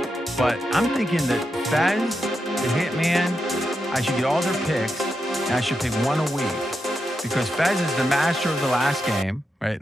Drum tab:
HH |xxoxxxoxxxooxxox|xxoxxxoxxxoxxxox|xxoxxxoxxxooxxox|xxoxxxoxxxoxxxox|
SH |----------------|x-xxx-xxx-xxx-xx|x-xxx-xxx-xxx-xx|x-xxx-xxx-xxx-xx|
BD |o---o---o---o---|o---o---o---o---|o---o---o---o---|o-o-o-o-o-o-o-o-|

HH |xxoxxxox--------|
SH |x-xxx-xx--------|
BD |oooooooo--------|